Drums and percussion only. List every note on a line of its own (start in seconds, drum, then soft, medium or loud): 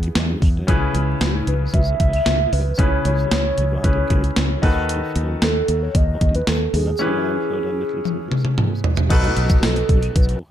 0.03 closed hi-hat soft
0.15 snare loud
0.15 closed hi-hat medium
0.42 kick medium
0.42 open hi-hat medium
0.68 kick loud
0.68 closed hi-hat loud
0.95 closed hi-hat medium
1.21 snare loud
1.21 closed hi-hat medium
1.47 closed hi-hat medium
1.74 kick loud
1.74 closed hi-hat medium
2.00 kick medium
2.00 closed hi-hat medium
2.13 closed hi-hat soft
2.26 snare loud
2.26 closed hi-hat medium
2.53 open hi-hat medium
2.79 kick loud
2.79 closed hi-hat loud
3.05 closed hi-hat medium
3.31 snare loud
3.31 closed hi-hat medium
3.58 closed hi-hat medium
3.84 kick medium
3.84 closed hi-hat medium
4.10 kick medium
4.10 closed hi-hat medium
4.24 closed hi-hat soft
4.36 snare loud
4.36 closed hi-hat medium
4.63 kick loud
4.63 open hi-hat medium
4.89 closed hi-hat loud
5.16 closed hi-hat medium
5.42 snare loud
5.42 closed hi-hat medium
5.68 closed hi-hat medium
5.95 kick loud
5.95 closed hi-hat medium
6.21 kick medium
6.21 closed hi-hat medium
6.35 closed hi-hat soft
6.47 snare loud
6.47 closed hi-hat medium
6.74 open hi-hat medium
8.05 high tom medium
8.32 mid tom medium
8.45 mid tom medium
8.58 mid tom medium
8.84 floor tom medium
8.97 floor tom medium
9.10 kick loud
9.10 closed hi-hat loud
9.10 crash medium
9.24 closed hi-hat medium
9.37 closed hi-hat medium
9.50 kick medium
9.50 closed hi-hat medium
9.63 snare loud
9.63 closed hi-hat medium
9.63 tambourine medium
9.76 closed hi-hat medium
9.89 kick medium
9.89 closed hi-hat medium
10.03 closed hi-hat medium
10.16 kick loud
10.16 closed hi-hat medium
10.29 closed hi-hat soft